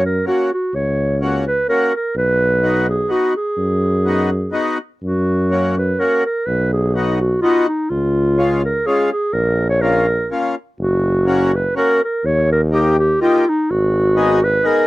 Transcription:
Already playing: F#2
0.06 A#4
0.25 A#3 C#4 F#4
0.53 F#4
0.74 C#2 C#5
1.21 A#3 C#4 F#4
1.47 B4
1.68 A#3 C#4 F#4 A#4
1.96 A#4
2.16 B1 B4
2.62 B3 D#4 F#4
2.90 G#4
3.09 B3 D#4 F#4
3.37 G#4
3.58 F#2
4.05 B3 D#4 F#4
4.52 B3 D#4 F#4
5.03 F#2 F#4
5.51 A#3 C#4 F#4
5.78 B4
5.99 A#3 C#4 F#4 A#4
6.25 A#4
6.46 B1 B4
6.73 G#4
6.94 B3 D#4 F#4
7.21 F#4
7.42 B3 D#4 F4 F#4
7.68 D#4
7.90 C#2 F4
8.37 G#3 C#4 F4
8.65 A#4
8.86 G#3 C#4 F4 G#4
9.12 G#4
9.33 A#1 A#4
9.69 C#5
9.81 A#3 C#4 F4 A#4
10.30 A#3 C#4 F4
10.79 F#1 F#4
11.26 A#3 C#4 F#4
11.55 B4
11.75 A#3 C#4 F#4 A#4
12.04 A#4
12.24 D#2 C#5
12.52 A#4
12.71 A#3 D#4 G4
13.00 G4
13.20 A#3 D#4 F4 G4
13.49 D#4
13.70 G#1 F#4
14.15 B3 D#4 G#4
14.44 B4
14.63 B3 D#4 G#4 A#4

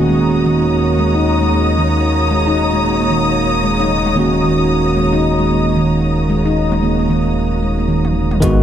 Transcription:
Already playing: D#1 D#3 A#3 C#4 F#4 C#5 D#5 A#5 D#6
0.08 G#3
0.19 A#3
0.35 A#3
0.46 D#3
0.99 G#3
1.15 D#4
1.41 G#3
1.52 A#3
1.68 A#3
1.78 D#3
2.31 G#3
2.47 D#4
2.74 G#3
2.84 A#3
3.00 A#3
3.11 D#3
3.64 G#3
3.80 D#4, mid tom
4.06 G#3, mid tom
4.15 D#3 A#3 C#4
4.19 F#4
4.33 A#3
4.44 D#3
4.97 G#3
5.13 D#4
5.39 G#3
5.50 A#3
5.66 A#3
5.76 D#3
6.29 G#3
6.46 D#4
6.72 G#3, mid tom
6.83 A#3
6.99 A#3
7.10 D#3
7.63 G#3
7.78 A#3
7.89 D#3
8.05 mid tom
8.31 mid tom
8.40 G#1 D#3 G#3 B3 F#4, kick, closed hi-hat, impact, shaker

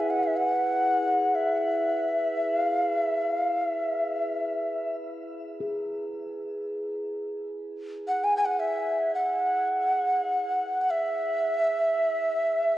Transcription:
Already playing: E4 G#4 B4
0.00 E5
0.10 F#5
0.23 E5
0.36 F#5
1.35 E5
2.61 F5
2.95 E5
3.32 F5
3.67 E5
5.61 G#4
8.08 F#5
8.24 G#5
8.37 G#5
8.45 F#5
8.59 E5
9.15 F#5
10.81 F#5
10.90 E5

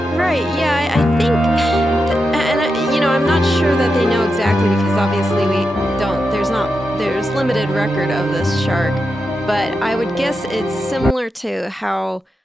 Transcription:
Already playing: F2 C3 D#4 F4 G#4 C5 G#5
0.20 D#4 C5 D#5 G#5
0.58 D4 C5
0.95 D#2 C4 F5
1.33 D#4 C5 G5
1.73 F4 G4
2.10 D#2 G4 C5 D#5
2.48 D#4 C5 D#5 G5
2.88 C5 D5
3.23 F2 D4 C5 D5 G#5
3.63 D4 D5 G#5
4.04 F4 G#4
4.43 G2 D4 F4 B4 D5 G#5
4.86 D4 F4 D5 G#5
5.30 F4 G#4 D5
5.73 C2 C3 D#4 C5 D5 G5
6.17 C4 D#4 C5 G5
6.62 D#4
7.06 C3 G4 C5
7.49 D3 D#4 C5 G5
7.96 G4
8.39 G2 C3
8.83 C4 D#4 C5 G5
9.27 D#4
9.71 F3 G4
10.15 D#4 C5 G5
10.61 G4
11.01 C2 C3 A#3 C4 G4 A#4

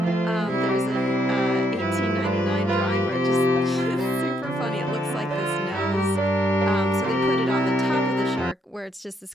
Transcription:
Already playing: F3
0.04 A3 C4 F4 C5
0.47 C3 G3 E4 C5
0.69 G4
0.91 G3 C4 E4 G4 C5
1.38 C4 G4
1.79 G2 F3 E4 B4
2.23 F3 B3 D4 F4 B4
2.46 D4
2.67 F3 B3 F4 B4
2.89 G4
3.10 C3 F3 G4 C5
3.56 C4 F4
3.77 F4
3.98 G3 C4 E4 G4 C5
4.42 D3 F3 D4 A4
4.87 A3 C4 D4
5.09 C4
5.30 F3 A3 D4 F4 A4
5.73 G2 G3 E4 A#4
5.95 G4
6.17 G3 A#3 D4 A#4
6.61 A#3 D4
7.04 C3 F3 A#3 F4 G4 A#4
7.49 G3 E4 A#4
7.92 A#3 C4 D4
8.16 E4
8.37 F2 F3 F4 A4

